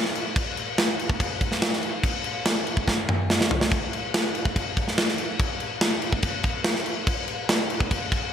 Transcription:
0.05 snare soft
0.15 crash medium
0.36 kick loud
0.36 crash medium
0.57 crash medium
0.78 snare loud
0.78 crash medium
0.99 crash medium
1.10 kick medium
1.20 kick medium
1.20 crash medium
1.41 kick medium
1.41 crash medium
1.52 snare soft
1.62 snare loud
1.62 crash medium
1.73 snare soft
1.83 crash medium
2.04 kick loud
2.04 crash medium
2.24 crash medium
2.45 snare loud
2.45 crash medium
2.67 crash medium
2.77 kick medium
2.88 kick medium
2.88 snare medium
3.09 mid tom medium
3.30 snare medium
3.41 snare medium
3.51 floor tom loud
3.61 snare medium
3.71 kick loud
3.71 crash medium
3.93 crash medium
4.14 snare loud
4.14 crash medium
4.35 crash medium
4.45 kick medium
4.56 kick medium
4.56 crash medium
4.77 kick medium
4.77 crash medium
4.88 snare soft
4.98 snare loud
4.98 crash medium
5.08 snare soft
5.18 crash medium
5.39 kick loud
5.39 crash medium
5.60 crash medium
5.81 snare loud
5.81 crash medium
6.02 crash medium
6.13 kick medium
6.22 kick medium
6.22 crash medium
6.43 kick medium
6.43 crash medium
6.64 snare loud
6.64 crash medium
6.76 snare soft
6.86 crash medium
7.07 kick loud
7.07 crash medium
7.28 crash medium
7.49 snare loud
7.49 crash medium
7.70 crash medium
7.80 kick medium
7.91 kick medium
7.91 crash medium
8.12 kick medium
8.12 crash medium

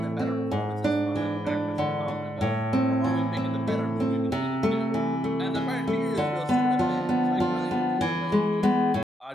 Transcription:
0.00 0.48 A2 soft
0.00 0.20 E3 soft
0.00 0.52 A3 soft
0.00 0.18 C4 soft
0.19 0.52 C4 soft
0.51 2.37 G#2 soft
0.84 1.34 D4 soft
1.16 2.09 E3 soft
1.47 2.07 D4 soft
1.78 2.41 D3 soft
2.08 2.41 D4 soft
2.41 4.28 A2 medium
2.73 3.24 C4 medium
3.04 4.00 E3 soft
3.37 3.99 C4 soft
3.67 4.31 A3 soft
4.00 4.32 C4 soft
4.32 6.15 C3 medium
4.63 5.12 A3 medium
4.94 5.54 E3 soft
5.24 5.86 A3 soft
5.55 6.19 E3 soft
5.87 6.19 A3 soft
6.17 7.99 D3 medium
6.49 6.98 B3 medium
6.79 7.39 F3 soft
7.09 7.70 B3 soft
7.40 8.00 F3 medium
7.71 8.03 B3 soft
8.01 8.91 E3 medium
8.32 8.62 G#3 soft
8.63 8.91 G#3 soft
8.63 8.91 B3 medium
8.94 9.03 A2 medium

